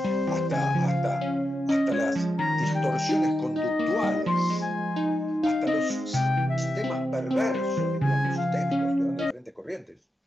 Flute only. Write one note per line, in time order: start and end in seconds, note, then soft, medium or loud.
0.00 0.47 C5 medium
0.51 0.85 G#5 loud
0.87 1.42 F5 medium
1.69 1.90 D#5 medium
1.92 2.13 C#5 medium
2.39 2.72 A#5 loud
2.75 3.29 G5 medium
3.55 4.22 D#5 medium
4.27 4.60 C6 loud
4.62 5.16 G#5 medium
5.43 5.64 F5 medium
5.67 5.88 D#5 medium
6.14 6.47 G5 loud
6.49 7.04 E5 medium
7.31 7.97 C5 medium
8.01 8.35 G#5 loud
8.37 8.92 F5 medium
9.19 9.31 D#5 medium